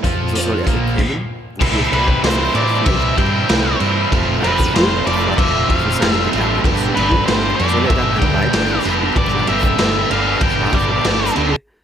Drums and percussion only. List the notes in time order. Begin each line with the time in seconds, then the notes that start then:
0.04 kick, closed hi-hat
0.35 closed hi-hat
0.67 kick, closed hi-hat
0.98 kick, crash
1.61 kick, crash
1.93 crash
2.08 kick
2.24 snare, crash
2.55 crash
2.86 kick, crash
3.18 kick, crash
3.49 snare, crash
3.80 crash
4.12 kick, crash
4.44 crash
4.60 kick
4.75 snare, crash
5.07 crash
5.38 kick, crash
5.70 kick, crash
6.02 snare, crash
6.33 crash
6.64 kick, crash
6.97 crash
7.11 kick
7.28 snare, crash
7.59 crash
7.90 kick, crash
8.22 kick, crash
8.53 snare, crash
8.85 crash
9.16 kick, crash
9.47 crash
9.63 kick
9.78 snare, crash
10.11 crash
10.41 kick, crash
10.73 kick, crash
11.04 snare, crash
11.36 crash